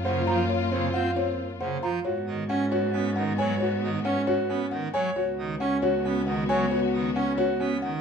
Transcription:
0.00 1.92 F#2 medium
0.00 1.79 A#3 medium
0.00 1.79 F4 medium
0.05 0.22 C#3 medium
0.05 0.34 C5 medium
0.05 0.34 F#5 medium
0.27 0.44 F3 medium
0.27 0.56 F4 medium
0.27 0.56 A#5 medium
0.49 0.78 C#5 medium
0.72 0.89 C#3 medium
0.72 1.00 C4 medium
0.94 1.11 C4 medium
0.94 1.23 F4 medium
0.94 1.23 F#5 medium
1.16 1.45 C4 medium
1.16 1.45 C#5 medium
1.61 1.77 C#3 medium
1.61 1.89 C5 medium
1.61 1.89 F#5 medium
1.83 1.99 F3 medium
1.83 2.12 F4 medium
1.83 2.12 A#5 medium
2.05 5.03 G#2 medium
2.05 4.90 B3 medium
2.05 4.90 F#4 medium
2.05 2.34 F#4 medium
2.05 2.34 C#5 medium
2.27 2.44 D#3 medium
2.49 2.66 C#4 medium
2.49 2.78 C#4 medium
2.49 2.78 F#5 medium
2.72 3.01 F#4 loud
2.72 3.01 C#5 medium
2.93 3.10 B3 medium
2.93 3.23 C#4 medium
3.16 3.33 D#3 medium
3.16 3.45 F#5 medium
3.38 3.55 F#3 medium
3.38 3.67 C#5 loud
3.38 3.67 G#5 medium
3.60 3.90 F#4 medium
3.60 3.89 C#5 medium
3.83 3.99 D#3 medium
4.05 4.34 C#4 loud
4.05 4.22 C#4 medium
4.05 4.34 F#5 medium
4.27 4.56 F#4 loud
4.27 4.56 C#5 loud
4.49 4.66 B3 medium
4.49 4.78 C#4 medium
4.71 4.88 D#3 medium
4.71 5.00 F#5 medium
4.94 5.10 F#3 medium
4.94 5.23 C#5 loud
4.94 5.23 G#5 medium
5.16 8.00 C#2 medium
5.16 8.00 B3 medium
5.16 8.00 F#4 medium
5.16 5.45 F#4 medium
5.16 5.45 C#5 medium
5.38 5.55 D#3 medium
5.60 5.77 C#4 medium
5.60 5.89 C#4 medium
5.60 5.89 F#5 medium
5.82 6.12 F#4 medium
5.82 6.12 C#5 loud
6.05 6.22 B3 medium
6.05 6.34 C#4 medium
6.27 6.44 D#3 medium
6.27 6.56 F#5 medium
6.49 6.66 F#3 loud
6.49 6.78 C#5 loud
6.49 6.78 G#5 medium
6.71 7.00 F#4 medium
6.71 7.00 C#5 medium
6.94 7.10 D#3 medium
7.16 7.45 C#4 medium
7.16 7.33 C#4 medium
7.16 7.45 F#5 medium
7.38 7.67 F#4 loud
7.38 7.67 C#5 loud
7.60 7.77 B3 medium
7.60 7.89 C#4 medium
7.82 8.00 D#3 medium
7.82 8.00 F#5 medium

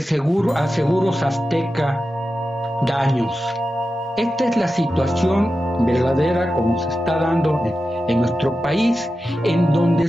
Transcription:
0.37 4.27 A#2 soft
0.37 4.29 C#4 soft
0.37 4.31 F4 soft
0.44 4.34 A#4 soft
0.48 5.03 A#3 soft
0.48 5.02 C#5 soft
0.48 5.03 A#5 soft
0.48 triangle soft
4.89 8.79 F2 soft
4.93 8.83 D#4 soft
4.98 8.88 F4 soft
5.02 8.92 A4 soft
5.07 9.12 F3 soft
5.07 9.12 D#5 soft
5.07 9.12 A5 soft
9.24 10.03 A#2 soft
9.28 10.03 C#4 soft
9.33 10.03 F4 soft
9.37 10.03 A#4 soft
9.42 10.03 A#2 soft
9.42 10.03 C#5 soft
9.42 10.03 A#5 soft

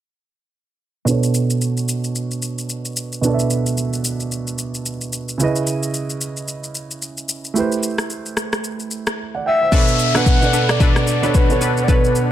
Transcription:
1.05 3.18 B2 medium
1.05 3.19 B3 medium
1.05 3.20 D4 medium
1.05 shaker medium
1.09 3.21 A4 medium
1.09 3.21 C#5 medium
1.23 shaker medium
1.34 shaker medium
1.50 shaker medium
1.61 shaker medium
1.77 shaker soft
1.89 shaker loud
2.04 shaker soft
2.15 shaker medium
2.31 shaker soft
2.42 shaker medium
2.58 shaker soft
2.69 shaker medium
2.85 shaker soft
2.96 shaker medium
3.12 shaker soft
3.21 5.35 B2 medium
3.21 5.35 B3 medium
3.21 5.36 D4 medium
3.21 shaker medium
3.26 5.37 A4 medium
3.26 3.33 D5 medium
3.34 5.41 E5 medium
3.39 shaker medium
3.50 shaker medium
3.66 shaker medium
3.77 shaker medium
3.93 shaker soft
4.04 shaker loud
4.20 shaker soft
4.32 shaker medium
4.47 shaker soft
4.58 shaker medium
4.74 shaker soft
4.86 shaker medium
5.01 shaker medium
5.13 shaker medium
5.29 shaker medium
5.38 7.51 C#3 medium
5.38 7.52 C#4 medium
5.38 7.52 E4 medium
5.38 shaker medium
5.42 7.53 B4 medium
5.42 7.54 D#5 medium
5.56 shaker medium
5.67 shaker medium
5.83 shaker medium
5.94 shaker medium
6.10 shaker soft
6.21 shaker loud
6.37 shaker soft
6.48 shaker medium
6.64 shaker soft
6.75 shaker medium
6.91 shaker soft
7.02 shaker medium
7.17 shaker medium
7.29 shaker loud
7.45 shaker medium
7.54 9.67 A3 medium
7.54 9.68 E4 medium
7.54 9.69 G4 medium
7.54 shaker medium
7.58 9.16 B4 medium
7.58 9.17 C5 medium
7.72 shaker medium
7.83 shaker medium
7.98 cross-stick medium
7.98 shaker medium
8.10 shaker medium
8.26 shaker soft
8.37 cross-stick medium
8.37 shaker loud
8.53 cross-stick medium
8.53 shaker soft
8.64 shaker medium
8.80 shaker soft
8.91 shaker medium
9.07 cross-stick medium
9.07 shaker soft
9.35 9.45 D5 medium
9.35 9.45 F#5 medium
9.46 9.60 E5 medium
9.46 10.18 E5 loud
9.46 9.61 G5 medium
9.62 9.87 C5 medium
9.62 9.87 E5 medium
9.71 10.05 B2 medium
9.71 10.05 B3 medium
9.71 9.84 D4 medium
9.71 12.32 D4 medium
9.71 10.06 D4 medium
9.71 9.84 A4 medium
9.71 12.32 A4 medium
9.71 10.06 A4 medium
9.71 12.32 B4 medium
9.71 9.84 B4 loud
9.71 10.07 C#5 medium
9.71 12.32 F#5 medium
9.71 kick loud
9.71 downlifter medium
9.71 shaker medium
9.88 shaker medium
9.99 shaker medium
10.14 10.35 B2 medium
10.14 10.36 B3 medium
10.14 10.50 D4 medium
10.14 10.36 D4 medium
10.14 10.51 A4 medium
10.14 10.36 A4 medium
10.14 10.51 B4 medium
10.14 10.37 B4 medium
10.14 10.72 F#5 loud
10.14 cross-stick medium
10.14 shaker medium
10.26 kick medium
10.26 shaker medium
10.41 10.73 B2 medium
10.41 10.73 B3 medium
10.41 10.74 D4 medium
10.41 10.74 A4 medium
10.41 10.75 D5 medium
10.41 shaker soft
10.53 10.78 D4 medium
10.53 10.78 A4 medium
10.53 10.79 B4 medium
10.53 shaker loud
10.69 11.37 D5 loud
10.69 cross-stick loud
10.69 shaker soft
10.79 11.13 B2 medium
10.79 11.14 B3 medium
10.79 11.19 D4 loud
10.79 11.14 D4 medium
10.79 11.19 A4 medium
10.79 11.14 A4 medium
10.79 11.19 B4 loud
10.79 11.15 D5 medium
10.79 kick loud
10.79 shaker medium
10.96 cross-stick medium
10.96 shaker soft
11.07 shaker medium
11.22 11.43 B2 medium
11.22 11.44 B3 medium
11.22 11.59 D4 medium
11.22 11.44 D4 medium
11.22 11.59 A4 medium
11.22 11.44 A4 medium
11.22 11.59 B4 medium
11.22 11.45 C#5 medium
11.22 shaker soft
11.34 11.83 B4 loud
11.34 kick medium
11.34 shaker medium
11.49 11.81 B2 medium
11.49 11.82 B3 medium
11.49 11.82 D4 medium
11.49 11.82 A4 medium
11.49 11.83 C#5 medium
11.49 shaker medium
11.61 11.86 D4 medium
11.61 11.87 A4 medium
11.61 11.87 B4 medium
11.61 shaker loud
11.77 shaker medium
11.84 12.21 B2 medium
11.84 11.91 D5 medium
11.88 12.22 B3 medium
11.88 12.00 D4 medium
11.88 12.22 D4 medium
11.88 12.01 A4 medium
11.88 12.22 A4 medium
11.88 12.01 B4 loud
11.88 12.32 B4 loud
11.88 12.23 C#5 medium
11.88 kick loud
11.88 shaker medium
12.04 shaker medium
12.15 shaker medium

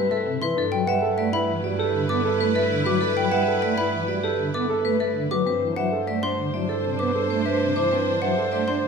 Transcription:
0.00 0.40 G2 medium
0.00 0.37 C4 medium
0.00 0.37 E4 medium
0.00 0.15 B4 loud
0.00 0.37 B4 medium
0.11 0.30 A4 medium
0.11 0.31 A4 medium
0.11 0.31 E5 medium
0.26 0.37 C3 medium
0.41 0.53 E3 loud
0.41 0.61 E4 loud
0.41 0.61 B4 loud
0.41 0.61 C6 medium
0.56 5.30 G2 medium
0.56 0.76 D4 medium
0.56 5.27 E4 loud
0.56 0.77 A4 loud
0.56 5.27 B4 loud
0.56 5.27 B4 medium
0.71 0.83 F#3 medium
0.71 0.92 G5 loud
0.87 0.99 G3 medium
0.87 1.07 B4 loud
0.87 1.07 E5 medium
0.87 1.07 F#5 loud
1.02 1.22 A4 medium
1.17 1.29 A3 medium
1.17 1.38 D5 medium
1.17 1.38 E5 medium
1.33 1.53 E4 loud
1.33 1.53 B4 medium
1.33 1.53 B5 loud
1.48 1.60 E3 loud
1.63 1.75 G3 medium
1.63 1.83 F#4 medium
1.63 1.84 D5 medium
1.79 1.99 G4 medium
1.79 1.99 A4 loud
1.94 2.06 D3 loud
2.09 2.21 B3 medium
2.09 2.29 A4 medium
2.09 2.29 B4 medium
2.09 2.29 D6 medium
2.25 2.45 A4 loud
2.40 2.52 A3 loud
2.40 2.60 B4 loud
2.55 2.75 A4 medium
2.55 2.75 B4 medium
2.55 2.75 E5 medium
2.71 2.82 D3 medium
2.85 2.97 F#3 loud
2.85 3.06 F#4 medium
2.85 3.06 B4 loud
2.85 3.06 D6 medium
3.01 3.21 D4 medium
3.01 3.21 A4 loud
3.17 3.28 F#3 medium
3.17 3.37 G5 loud
3.32 3.43 G3 medium
3.32 3.52 B4 loud
3.32 3.52 E5 medium
3.32 3.52 F#5 loud
3.47 3.67 A4 medium
3.62 3.74 A3 medium
3.62 3.82 D5 medium
3.62 3.82 E5 medium
3.77 3.98 E4 loud
3.77 3.98 B4 medium
3.77 3.98 B5 loud
3.93 4.04 E3 loud
4.08 4.19 G3 medium
4.08 4.28 F#4 medium
4.08 4.28 D5 medium
4.24 4.44 G4 medium
4.24 4.44 A4 medium
4.38 4.50 D3 loud
4.54 4.66 B3 medium
4.54 4.74 A4 medium
4.54 4.74 B4 medium
4.54 4.74 D6 medium
4.69 4.89 A4 loud
4.84 4.96 A3 medium
4.84 5.05 B4 loud
5.00 5.20 A4 medium
5.00 5.20 B4 medium
5.00 5.20 E5 medium
5.15 5.26 D3 medium
5.30 5.42 F#3 loud
5.30 5.51 F#4 medium
5.30 5.45 B4 loud
5.30 5.51 D6 medium
5.46 8.88 G2 medium
5.46 5.66 C4 medium
5.46 8.88 D4 medium
5.46 5.66 B4 medium
5.46 8.88 C5 medium
5.62 5.73 E3 medium
5.76 5.88 F#3 medium
5.76 5.97 B4 medium
5.76 5.97 E5 medium
5.76 5.97 F#5 loud
5.92 6.12 A4 medium
6.07 6.19 A3 medium
6.07 6.27 D5 medium
6.07 6.27 E5 medium
6.23 6.43 D4 medium
6.23 6.43 C5 medium
6.23 6.43 C6 loud
6.38 6.49 D3 loud
6.53 6.65 F#3 medium
6.53 6.73 E4 medium
6.53 6.73 D5 medium
6.69 6.89 A4 medium
6.84 6.95 C3 medium
6.99 7.11 B3 medium
6.99 7.19 B4 medium
6.99 7.19 D6 medium
7.15 7.35 A4 medium
7.30 7.41 A3 medium
7.30 7.50 C5 medium
7.45 7.65 B4 medium
7.45 7.65 E5 medium
7.61 7.72 C3 medium
7.76 7.88 E3 medium
7.76 7.96 E4 medium
7.76 7.96 C5 medium
7.76 7.96 D6 medium
7.91 8.11 C4 medium
7.91 8.11 B4 medium
8.07 8.18 E3 medium
8.22 8.34 F#3 medium
8.22 8.42 B4 medium
8.22 8.42 E5 medium
8.22 8.42 F#5 medium
8.38 8.57 A4 medium
8.52 8.64 A3 medium
8.52 8.72 D5 medium
8.52 8.72 E5 medium
8.67 8.88 D4 medium
8.67 8.87 C5 medium
8.67 8.88 C6 medium
8.83 8.88 D3 medium

